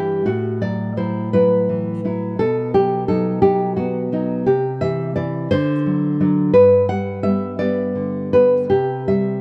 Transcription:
Already playing: G2 E3 G3 E4 G4
0.26 A2 F#4
0.62 F#3 D5
0.97 F#3 E4 C5
1.33 F#3 E4 B4
1.69 E3
2.05 F#3 E4
2.39 B2 A4
2.74 F#3 G4
3.08 F#3 D#4 A4
3.42 F#3 D#4 G4
3.76 B3 F#4
4.12 F#3 D#4
4.46 C3 G4
4.81 E3 E5
5.16 E3 E4 D5
5.51 D3 C5
5.86 F#3
6.20 F#3 D4
6.54 G2 B4
6.89 G3 F#5
7.23 G3 B3 E5
7.58 G3 B3 D5
7.95 D3
8.33 G3 B3 B4
8.70 C3 G4
9.08 G3 E5

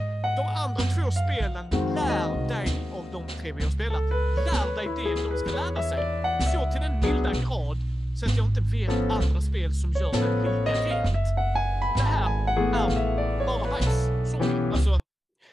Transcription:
Already playing: G#2 D#5
0.24 F#5
0.78 F#2, snare, hi-hat pedal
1.16 F5
1.40 muted upright bass stroke, kick
1.71 F2 D#3 G#3 C4 F#4, brush sweep, snare
2.02 D#2
2.09 D#5
2.34 C2
2.65 D#2, snare, hi-hat pedal
3.28 snare
3.60 C#2, brush sweep, snare
3.90 A4
4.11 B4
4.37 C#5
4.52 D2, snare, hi-hat pedal
4.62 B4
4.86 E4
5.05 G#4
5.15 snare
5.31 B4
5.46 E2, brush sweep, snare
5.53 C#5
5.76 E5
5.98 D5
6.24 F#5
6.39 C#2, snare, hi-hat pedal
6.46 E5
7.01 F#3 B3 D4 G#4, kick, snare
7.33 B1, brush sweep, snare
8.26 G#1, snare, hi-hat pedal
8.87 F3 B3 C#4 A4, snare
9.20 C#2, brush sweep, snare
9.95 C#5
10.12 A1 F3 B3 C#4 A4, snare, hi-hat pedal
10.22 B4
10.46 C#5
10.66 D#5
10.74 snare
10.91 F5
11.04 F#1, brush sweep, snare
11.14 E5
11.37 F#5
11.55 G#5
11.82 B5
11.95 G#1, snare, hi-hat pedal
12.05 A5
12.26 G#5
12.47 F#5
12.56 E3 A3 B3 G#4
12.74 F5
12.88 A1, brush sweep, snare
12.96 E5
13.18 D5
13.40 C#5
13.65 B4
13.80 B1, snare, hi-hat pedal
13.86 A4
14.40 E3 B3 C#4 G4, snare
14.74 C#2, brush sweep, snare

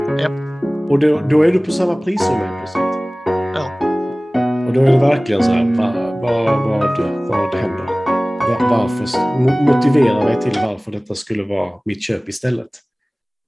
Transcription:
0.08 C#3 G#4 C#5
0.62 F3 G#3 C#4
1.15 G#2
1.68 F3 G#3 C#4
2.17 F#2 A5 A#5
2.22 A#4 F#5
2.75 F#3 A#3 C#4 C#5 A#5 C#6
3.26 F#2 A#4 F#5 A#5
3.80 F#3 C#4 E4 G#4 G#5
4.34 B2 F#4 D#5 F#5
4.86 F#3 B3 D#4 F4 F5
5.39 A#2 F#4 C#5 F#5
5.94 F#3 C#4
6.27 A#4 A#5
6.46 C#3 C#5 G#5 C#6
6.81 D#5 D#6
6.99 F3 B3 C#4
7.33 C#5 A#5 C#6
7.53 F#2
7.88 A#4 A#5
8.06 F#3 A#3 C#4 C#5 A#5 C#6
8.40 C#5 C#6
8.56 B2 A#5
8.60 B4 F#5 B5
9.13 F#3 A#3 D#4 A#4 F#5 A#5
9.48 F#4 F#5
9.67 B2 B4 F#5 B5
10.02 A#4 A#5
10.21 F#3 B3 D4 G#4 G#5
10.56 F#4 F#5

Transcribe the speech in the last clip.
Japp. Och då, då är du på samma prisrum helt plötsligt. Ja. Och då är det verkligen så här, vad, vad, vad, vad händer? Va- Varför, mo- motivera mig till varför detta skulle vara mitt köp istället.